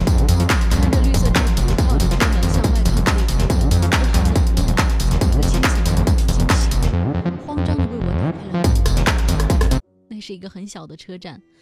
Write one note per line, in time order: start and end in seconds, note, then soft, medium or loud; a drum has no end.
0.00 6.93 F3 medium
0.07 0.20 F2 loud
0.07 kick loud
0.07 closed hi-hat medium
0.07 tambourine medium
0.18 0.27 D#3 medium
0.18 closed hi-hat medium
0.29 0.47 F2 medium
0.29 0.35 F2 medium
0.29 open hi-hat loud
0.29 tambourine medium
0.40 0.43 F3 medium
0.40 closed hi-hat soft
0.50 kick loud
0.50 snare loud
0.50 clap loud
0.50 closed hi-hat medium
0.50 tambourine loud
0.61 open hi-hat medium
0.71 0.89 C2 medium
0.71 0.81 F2 medium
0.71 clap soft
0.71 open hi-hat loud
0.71 tambourine medium
0.83 0.88 F2 loud
0.83 closed hi-hat medium
0.93 0.99 F2 loud
0.93 kick loud
0.93 closed hi-hat medium
0.93 tambourine medium
1.04 closed hi-hat medium
1.14 1.32 D#1 medium
1.14 1.18 F2 medium
1.14 kick medium
1.14 open hi-hat loud
1.14 tambourine medium
1.25 1.29 F2 medium
1.25 closed hi-hat medium
1.36 1.42 F#2 medium
1.36 kick loud
1.36 snare loud
1.36 clap loud
1.36 closed hi-hat medium
1.36 tambourine medium
1.47 snare soft
1.47 closed hi-hat medium
1.57 1.75 F1 loud
1.57 open hi-hat loud
1.57 tambourine medium
1.68 1.74 D#2 medium
1.68 snare soft
1.68 closed hi-hat medium
1.78 1.91 F2 loud
1.78 kick loud
1.78 closed hi-hat medium
1.78 tambourine medium
1.90 1.98 D#3 medium
1.90 closed hi-hat soft
2.00 2.18 F1 medium
2.00 2.06 F2 medium
2.00 open hi-hat loud
2.00 tambourine medium
2.11 2.15 F3 medium
2.11 snare soft
2.11 closed hi-hat soft
2.21 kick loud
2.21 snare loud
2.21 clap loud
2.21 closed hi-hat medium
2.21 tambourine loud
2.32 snare soft
2.32 closed hi-hat soft
2.43 2.61 G#1 medium
2.43 2.52 F2 medium
2.43 open hi-hat loud
2.43 tambourine medium
2.54 2.60 F2 loud
2.54 closed hi-hat medium
2.64 2.70 F2 loud
2.64 kick loud
2.64 closed hi-hat medium
2.64 tambourine medium
2.75 closed hi-hat medium
2.75 closed hi-hat soft
2.85 3.04 F1 loud
2.85 2.89 F2 medium
2.85 open hi-hat loud
2.85 tambourine medium
2.97 3.00 F2 medium
2.97 closed hi-hat soft
3.07 3.13 F#2 medium
3.07 kick loud
3.07 snare loud
3.07 clap loud
3.07 closed hi-hat medium
3.07 tambourine medium
3.18 snare medium
3.18 closed hi-hat medium
3.28 3.47 F1 medium
3.28 open hi-hat loud
3.28 tambourine medium
3.39 3.45 D#2 medium
3.39 snare medium
3.39 closed hi-hat medium
3.50 3.63 F2 loud
3.50 kick loud
3.50 closed hi-hat medium
3.50 tambourine medium
3.61 3.70 D#3 medium
3.61 closed hi-hat medium
3.71 3.77 F2 medium
3.71 3.89 F2 medium
3.71 open hi-hat loud
3.71 tambourine medium
3.82 3.86 F3 medium
3.82 closed hi-hat soft
3.92 kick loud
3.92 snare loud
3.92 clap loud
3.92 closed hi-hat medium
3.92 tambourine medium
4.04 open hi-hat medium
4.14 4.32 C2 medium
4.14 4.23 F2 medium
4.14 clap soft
4.14 open hi-hat loud
4.14 tambourine medium
4.25 4.31 F2 loud
4.25 closed hi-hat medium
4.36 4.42 F2 loud
4.36 kick loud
4.36 closed hi-hat medium
4.36 tambourine medium
4.47 closed hi-hat medium
4.57 4.75 D#1 medium
4.57 4.61 F2 medium
4.57 open hi-hat loud
4.57 tambourine medium
4.68 4.72 F2 medium
4.68 closed hi-hat soft
4.78 4.85 F#2 medium
4.78 kick loud
4.78 snare loud
4.78 clap loud
4.78 closed hi-hat medium
4.78 tambourine medium
4.89 snare soft
4.89 closed hi-hat medium
5.00 5.18 F1 loud
5.00 open hi-hat loud
5.00 tambourine medium
5.11 5.17 D#2 medium
5.11 snare soft
5.11 closed hi-hat medium
5.21 5.34 F2 loud
5.21 kick loud
5.21 closed hi-hat medium
5.21 tambourine medium
5.32 5.41 D#3 medium
5.32 closed hi-hat soft
5.43 5.61 F1 loud
5.43 5.49 F2 medium
5.43 open hi-hat loud
5.43 tambourine medium
5.54 5.57 F3 medium
5.54 snare soft
5.54 closed hi-hat medium
5.64 kick loud
5.64 snare loud
5.64 clap loud
5.64 closed hi-hat medium
5.64 tambourine medium
5.75 snare soft
5.75 closed hi-hat medium
5.86 6.04 G#1 medium
5.86 5.95 F2 medium
5.86 open hi-hat loud
5.86 tambourine medium
5.97 6.03 F2 loud
5.97 closed hi-hat medium
6.07 6.13 F2 loud
6.07 kick loud
6.07 closed hi-hat medium
6.07 tambourine medium
6.18 closed hi-hat medium
6.18 closed hi-hat soft
6.28 6.47 F1 loud
6.28 6.32 F2 medium
6.28 open hi-hat loud
6.28 tambourine medium
6.40 6.43 F2 medium
6.40 closed hi-hat medium
6.49 6.56 F#2 medium
6.49 kick loud
6.49 snare loud
6.49 clap loud
6.49 closed hi-hat medium
6.49 tambourine medium
6.61 snare medium
6.61 closed hi-hat medium
6.71 6.90 F1 medium
6.71 open hi-hat loud
6.71 tambourine medium
6.83 6.88 D#2 medium
6.83 snare medium
6.83 closed hi-hat medium
6.93 7.06 F2 loud
7.04 7.12 D#3 medium
7.14 7.20 F2 medium
7.25 7.29 F3 medium
7.57 7.66 F2 medium
7.68 7.74 F2 loud
7.79 7.85 F2 loud
8.00 8.13 F1 medium
8.11 8.23 F#2 medium
8.21 8.31 F3 loud
8.54 8.62 F3 medium
8.64 8.73 F2 medium
8.64 9.80 F3 medium
8.64 kick loud
8.64 closed hi-hat medium
8.64 tambourine medium
8.64 sub drop medium
8.75 closed hi-hat medium
8.86 9.04 F1 loud
8.86 cross-stick medium
8.86 open hi-hat loud
8.86 tambourine medium
8.97 9.02 D#2 medium
8.97 snare medium
8.97 closed hi-hat medium
9.06 9.13 F2 medium
9.06 kick loud
9.06 cross-stick medium
9.06 snare loud
9.06 clap loud
9.06 closed hi-hat medium
9.06 tambourine medium
9.18 snare soft
9.18 closed hi-hat medium
9.28 9.47 G#1 medium
9.28 9.35 F2 medium
9.28 open hi-hat loud
9.28 tambourine medium
9.40 cross-stick medium
9.40 closed hi-hat medium
9.50 9.56 F3 medium
9.50 kick loud
9.50 closed hi-hat medium
9.50 tambourine medium
9.61 9.67 F2 medium
9.61 cross-stick medium
9.61 closed hi-hat soft
9.61 closed hi-hat medium
9.71 9.80 F1 loud
9.71 9.77 C3 loud
9.71 open hi-hat loud
9.71 tambourine medium